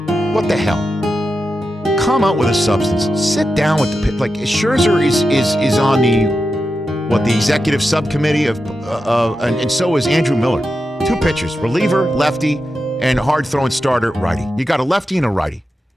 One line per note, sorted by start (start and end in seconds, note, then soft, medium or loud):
0.00 0.65 D#3 medium
0.08 2.39 G#2 medium
0.08 0.67 F4 loud
0.43 1.25 D#4 medium
0.66 2.18 D#3 medium
0.66 1.03 A#4 loud
1.03 2.43 G#4 loud
1.62 1.85 D#4 soft
1.85 2.79 G4 loud
2.19 2.99 D#3 medium
2.42 4.74 G#2 medium
2.42 3.37 F4 loud
2.80 3.59 D#4 medium
3.01 4.53 D#3 medium
3.37 4.77 G#3 soft
3.59 3.78 C4 soft
3.78 4.77 D#4 soft
3.96 4.78 A#4 soft
4.54 5.33 D#3 medium
4.76 7.08 G#2 medium
4.76 5.36 F4 loud
5.13 5.94 D#4 medium
5.34 6.29 D#3 medium
5.34 5.72 A#4 loud
5.73 5.95 G#4 medium
5.95 9.46 G4 loud
6.30 6.52 D#3 soft
6.53 6.86 D#3 soft
6.87 7.68 D#3 medium
7.11 8.86 G#2 medium
7.11 7.29 G#3 medium
7.29 7.46 A#3 soft
7.47 8.05 A#3 soft
7.69 11.20 D#3 medium
8.06 8.28 A#3 soft
8.30 8.64 A#3 soft
8.65 9.43 A#3 soft
8.87 9.23 G#2 medium
9.23 9.46 A#2 medium
9.46 11.22 C3 medium
9.46 10.39 D#4 medium
10.05 10.63 F4 medium
10.41 11.57 D#4 soft
10.63 10.99 G4 medium
11.00 11.21 G4 medium
11.21 14.15 D#3 medium
11.21 11.80 A#4 loud
11.57 14.59 D#4 medium
11.80 13.54 C3 medium
11.80 12.74 C5 loud
12.75 14.59 C5 soft
13.56 13.91 C3 medium
13.91 14.15 A#2 medium
14.15 14.59 G#2 medium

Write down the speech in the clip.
what the hell? Come out with a substance. Sit down with the pit. Like Scherzer is is is on the what the executive subcommittee of, uh, and, and so is Andrew Miller. Two pitchers, reliever, lefty, and hard throwing starter, righty. You got a lefty and a righty.